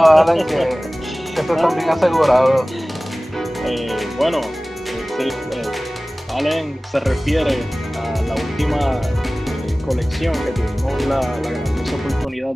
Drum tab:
CC |--------------------------------|--------------------------------|--------------------------------|--------------------------------|
HH |x-x-x---x-x-x---x-x-x---x---x---|x---x---x-x-x---x---xxxxx-------|x-x-x---x-x-x---x-x-x---x---x---|x---x-x-x-x-x-x-x-x-x-x---------|
SH |x-x---x-x-x---x-x-x---x-x-x---x-|x-x---x-x-x---x-x-x---x-x-x---x-|x-x---x-x-x---x-x-x---x-x-x---x-|x-x---x-x-x---x-x-x---x---------|
CP |--------x---------------x-------|--------x---------------x-------|--------x---------------x-------|--------x-----------------------|
SD |--------o-------------o-o-o---o-|--o-----o---------o-oooo--------|o-------o-------o-------o-------|o---o---o---o---o-o-o-o-----o-o-|
BD |o---o---------------o-------o---|o---o-o---------o---------o-----|--------------------------------|--------------------------------|

CC |x-------------------------------|--------------------------------|--------------------------------|
HH |x-x-x---x-x-x---x-x-x---x---x---|x---x---x-x-x---x-x-x-x-x-x-o---|x-x-x---x-x-x---x-x-x---x---x---|
SH |x-x-x-x-x-x-x-x-x---x-x-x---x-x-|x-x-x-x-x-x-x-x-x---x-x-x---x-x-|x-x-x-x-x-x-x-x-x---x-x-x---x-x-|
CP |--------x---------------x-------|--------x---------------x-------|--------x---------------x-------|
SD |--------o-------------o-o-o---o-|--o-----o---o---------------o---|--------o-------------o-o-o---o-|
BD |o---o---------------o-------o---|o---o-o---------o---o-o---o-----|o---o---------------o-------o---|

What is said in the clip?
hablan que, eso está bien asegurado. Eh, bueno, eh, sí, eh, Allen se refiere a la última eh, colección que tuvimos la, grandiosa oportunidad